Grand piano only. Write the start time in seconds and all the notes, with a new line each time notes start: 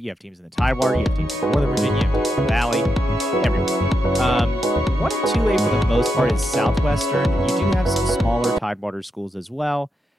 0.82 G#3 D#4 F#4 G#4 B4
1.42 G#3 D#4 F#4 G#4 B4
1.66 G#3 D#4 F#4 G#4 B4
2.14 D#4 F#4 G#4 B4
2.38 C#3 C#4 E4 G#4 B4
2.72 C#3 C#4 E4 G#4 B4
3.33 F#3 C#4 E4 F#4 B4
3.57 F#3 C#4 E4 F#4 B4
4.04 F#3 C#4 E4 F#4 B4
4.28 C#4 E4 F#4 B4
4.63 G#3 D#4 F#4 G#4 B4
5.23 G#3 D#4 F#4 G#4 B4
5.47 G#3 D#4 F#4 G#4 B4
5.95 D#4 F#4 G#4 B4
6.19 C#3 C#4 E4 G#4 B4
6.53 C#3 C#4 E4 G#4 B4
7.14 F#3 C#4 E4 F#4 B4
7.38 F#3 C#4 E4 F#4 B4
7.85 F#3 C#4 E4 F#4 B4
8.09 C#4 E4 F#4 B4
8.44 G#3 D#4 F#4 G#4 B4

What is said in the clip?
You have teams in the Tidewater. You have teams in Northern Virginia. You have teams in the Valley. Everywhere. Um, one and two A for the most part is southwestern. You do have some smaller Tidewater schools as well.